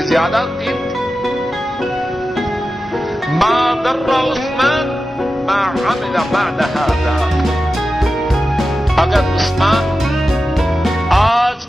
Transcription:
0.00 0.10 C#4 medium
0.00 0.11 F#4 medium
0.00 0.13 F#4 medium
0.00 0.12 A#4 medium
0.00 0.11 B4 medium
0.10 2.33 F#1 medium
0.10 2.33 F#2 medium
0.10 0.57 C#4 medium
0.10 0.58 F#4 soft
0.10 0.58 B4 medium
0.10 0.66 C#5 medium
0.66 1.14 C#4 medium
0.66 1.14 F#4 medium
0.66 1.15 B4 medium
0.66 0.94 C#5 medium
0.95 1.23 B4 medium
1.23 1.30 B3 soft
1.23 1.71 F#4 medium
1.23 1.71 B4 medium
1.23 1.52 B4 medium
1.29 1.74 C#4 medium
1.52 1.78 G#4 medium
1.79 2.27 C#4 medium
1.79 2.27 F#4 medium
1.79 2.39 F#4 medium
1.79 2.28 B4 medium
2.36 4.59 G#1 medium
2.36 4.59 G#2 soft
2.36 2.84 E4 medium
2.36 2.84 F#4 medium
2.36 3.22 G#4 medium
2.36 2.84 G#4 medium
2.91 3.40 E4 medium
2.91 3.40 F#4 medium
2.91 3.41 A#4 medium
3.22 3.51 F#4 medium
3.48 3.96 E4 medium
3.48 4.07 E4 medium
3.48 3.97 F#4 medium
3.48 3.97 G#4 medium
4.05 4.35 D#4 medium
4.05 4.53 E4 medium
4.05 4.53 F#4 medium
4.05 4.54 B4 medium
4.36 6.29 C#4 medium
4.62 6.85 B1 medium
4.62 6.85 B2 medium
4.62 5.10 C#4 medium
4.62 5.10 F#4 medium
4.62 5.10 B4 medium
5.18 5.66 C#4 medium
5.18 5.66 F#4 medium
5.18 5.67 B4 medium
5.74 6.22 C#4 medium
5.74 6.23 F#4 medium
5.74 6.23 B4 medium
5.74 snare soft
5.90 snare soft
6.03 6.17 B5 medium
6.18 6.31 G#5 medium
6.18 snare medium
6.31 6.79 C#4 medium
6.31 6.80 F#4 medium
6.31 6.80 C#5 medium
6.31 6.58 F#5 medium
6.31 snare medium
6.60 6.87 D#5 medium
6.60 snare medium
6.75 snare medium
6.87 7.28 D#2 medium
6.87 7.69 D#3 medium
6.87 7.35 D#4 medium
6.87 7.16 D#4 medium
6.87 7.36 F#4 medium
6.87 7.36 A#4 medium
6.87 kick loud
6.87 crash medium
6.93 7.20 D#4 medium
7.18 7.46 F#4 medium
7.18 closed hi-hat medium
7.31 7.74 D#2 loud
7.31 7.45 C#4 medium
7.45 7.93 D#4 medium
7.45 7.93 F#4 medium
7.45 7.76 F#4 medium
7.45 7.93 A#4 medium
7.45 snare loud
7.45 closed hi-hat medium
7.74 8.26 A#1 medium
7.74 8.27 D#4 medium
7.74 8.02 G#4 medium
7.74 closed hi-hat medium
8.01 8.25 D#4 medium
8.01 8.26 F#4 medium
8.01 8.26 G#4 medium
8.01 kick medium
8.01 closed hi-hat medium
8.06 8.31 A#4 medium
8.29 8.83 C#2 medium
8.29 8.54 D#4 medium
8.29 8.54 F#4 medium
8.29 8.54 A#4 medium
8.29 kick medium
8.29 closed hi-hat medium
8.34 8.89 G#4 medium
8.58 9.06 D#4 medium
8.58 9.06 F#4 medium
8.58 9.07 C#5 medium
8.58 snare loud
8.58 closed hi-hat medium
8.87 9.13 E1 medium
8.87 9.60 F#4 medium
8.87 kick medium
8.87 closed hi-hat medium
9.15 9.55 F#1 medium
9.15 9.62 C#4 medium
9.15 9.42 D#4 medium
9.15 9.63 F#4 medium
9.15 9.63 A#4 medium
9.15 kick loud
9.15 closed hi-hat medium
9.45 closed hi-hat medium
9.57 10.02 F#1 medium
9.57 9.71 C#4 medium
9.57 10.03 E4 medium
9.71 10.19 C#4 medium
9.71 10.19 F#4 medium
9.71 10.19 C#5 medium
9.71 snare loud
9.71 closed hi-hat medium
10.00 10.53 C#2 medium
10.00 10.53 D#4 medium
10.00 closed hi-hat medium
10.04 10.60 D#4 medium
10.28 10.52 C#4 medium
10.28 10.52 F#4 medium
10.28 10.52 C#5 medium
10.28 kick medium
10.28 closed hi-hat medium
10.57 11.09 E2 medium
10.57 10.80 C#4 medium
10.57 10.85 E4 medium
10.57 10.81 F#4 medium
10.57 10.81 A#4 medium
10.57 kick medium
10.57 closed hi-hat medium
10.84 11.29 C#4 medium
10.84 11.29 F#4 medium
10.84 11.25 F#4 medium
10.84 11.29 A#4 medium
10.84 snare loud
10.84 closed hi-hat medium
11.13 11.29 F#1 medium
11.13 kick medium
11.13 closed hi-hat medium

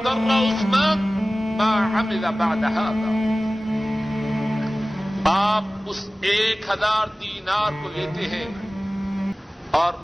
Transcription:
0.03 0.09 A#3 medium
0.09 0.64 A3 loud
0.62 1.19 G3 loud
1.18 2.37 A3 loud
2.38 3.64 A3 loud
3.65 4.90 D3 medium
3.65 4.91 A3 medium
4.96 6.22 G3 medium
7.60 7.91 D3 medium
7.95 8.10 D#3 medium
8.09 8.21 F3 medium
8.22 8.31 G3 medium
8.31 8.39 A3 medium
8.40 8.49 A#3 medium
8.49 8.60 G3 medium
8.60 8.71 A3 medium
8.72 9.32 G3 medium

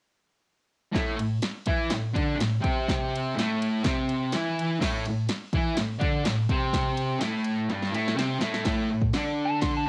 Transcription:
0.92 1.16 A2 loud
0.92 1.18 A3 loud
0.92 kick loud
0.92 snare loud
0.92 ride medium
1.17 1.37 A2 medium
1.17 ride medium
1.42 snare loud
1.42 ride medium
1.66 1.90 E3 medium
1.66 1.91 E4 medium
1.66 kick loud
1.66 ride medium
1.90 2.11 A2 medium
1.90 snare loud
1.90 ride loud
2.14 2.36 D3 loud
2.14 2.38 D4 loud
2.14 kick loud
2.14 ride medium
2.37 2.57 A2 medium
2.37 ride loud
2.41 snare loud
2.61 3.34 C3 medium
2.61 3.35 C4 medium
2.61 kick loud
2.61 ride medium
2.88 kick loud
2.88 snare loud
2.88 ride medium
3.15 ride medium
3.35 3.83 A2 medium
3.35 3.84 A3 loud
3.35 snare loud
3.35 ride medium
3.62 ride medium
3.84 4.32 C3 medium
3.84 4.32 C4 loud
3.84 kick loud
3.84 snare loud
3.84 ride medium
4.09 ride medium
4.32 4.80 E3 loud
4.32 4.80 E4 loud
4.32 snare loud
4.32 ride loud
4.59 ride medium
4.80 5.04 A2 loud
4.80 5.04 A3 loud
4.80 kick loud
4.80 snare loud
4.80 crash medium
5.05 5.25 A2 medium
5.05 ride medium
5.29 snare loud
5.29 ride loud
5.53 5.76 E3 medium
5.53 5.77 E4 loud
5.53 kick loud
5.53 ride medium
5.76 5.96 A2 medium
5.76 snare loud
5.76 ride loud
5.99 6.23 D3 loud
5.99 6.24 D4 loud
5.99 kick loud
5.99 ride medium
6.25 6.45 A2 medium
6.25 snare loud
6.25 ride loud
6.49 7.19 C3 loud
6.49 7.20 C4 loud
6.49 kick loud
6.49 ride medium
6.73 kick loud
6.73 snare loud
6.73 ride medium
6.97 ride medium
7.19 7.68 A2 medium
7.19 7.69 A3 loud
7.19 snare loud
7.19 ride loud
7.44 ride medium
7.69 7.92 G2 medium
7.69 7.93 G3 loud
7.69 snare medium
7.69 ride loud
7.82 snare medium
7.91 8.15 A2 medium
7.91 8.17 A3 loud
7.91 ride medium
8.08 snare medium
8.16 8.39 C3 loud
8.16 8.41 C4 loud
8.16 snare medium
8.16 ride medium
8.40 8.63 A2 medium
8.40 8.65 A3 loud
8.40 snare medium
8.40 ride medium
8.54 snare medium
8.65 8.89 A2 medium
8.65 8.90 A3 loud
8.65 kick loud
8.65 snare loud
8.65 crash medium
8.90 9.09 A2 medium
9.02 kick medium
9.13 9.86 D3 medium
9.13 9.87 D4 loud
9.13 snare loud
9.13 crash medium
9.45 9.62 A5 medium
9.61 9.76 C6 medium
9.61 kick loud
9.61 snare loud
9.61 crash medium
9.77 9.88 A5 medium

